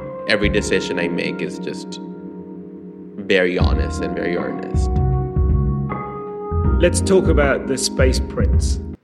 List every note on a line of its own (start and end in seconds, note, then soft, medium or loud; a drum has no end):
0.00 0.57 C5 loud
0.19 closed hi-hat medium
0.43 0.56 D2 medium
0.56 0.88 F#3 medium
0.56 0.89 C#4 medium
0.56 0.89 D#4 medium
0.56 0.89 F4 medium
0.56 0.90 G#4 medium
0.56 2.81 A#4 medium
0.95 1.03 F3 medium
0.95 2.14 C#4 medium
0.95 2.15 D#4 medium
0.95 2.15 F4 medium
0.95 2.16 A#4 medium
1.02 2.17 F#3 medium
3.60 3.95 D#2 loud
3.60 3.92 F#3 medium
3.60 3.92 C#4 medium
3.60 3.93 D#4 medium
3.60 4.37 F4 medium
3.60 3.93 F4 medium
3.60 3.94 A#4 medium
3.60 kick loud
3.60 closed hi-hat medium
3.96 5.17 F#3 medium
3.96 5.18 C#4 medium
3.96 closed hi-hat medium
4.00 5.18 D#4 medium
4.00 5.19 A#4 medium
4.00 5.19 F5 medium
4.36 5.85 F#4 medium
4.36 closed hi-hat medium
4.40 cross-stick loud
4.73 kick medium
4.73 closed hi-hat medium
4.96 5.10 C2 medium
4.96 kick medium
5.12 closed hi-hat medium
5.36 kick medium
5.49 5.84 C#2 medium
5.49 kick medium
5.49 closed hi-hat medium
5.90 6.65 G#4 loud
5.90 cross-stick loud
5.90 closed hi-hat medium
6.27 closed hi-hat medium
6.51 6.64 E2 medium
6.64 6.98 F2 loud
6.64 6.96 G#3 medium
6.64 6.96 C4 medium
6.64 6.97 D#4 medium
6.64 6.97 F4 medium
6.64 6.98 G4 medium
6.64 8.95 A#4 medium
6.64 kick loud
6.64 closed hi-hat medium
7.00 8.21 G#3 medium
7.00 8.22 C4 medium
7.00 closed hi-hat medium
7.04 8.22 D#4 medium
7.04 8.22 F4 medium
7.04 7.12 G4 medium
7.12 8.26 G#4 medium
7.25 kick medium
7.39 closed hi-hat medium
7.43 cross-stick loud
7.76 closed hi-hat medium
7.99 8.14 D2 medium
7.99 kick medium
8.16 closed hi-hat medium
8.40 kick medium
8.53 8.87 D#2 medium
8.53 kick medium
8.53 closed hi-hat medium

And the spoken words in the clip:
every decision I make is just very honest and very earnest. Let's talk about the space prince.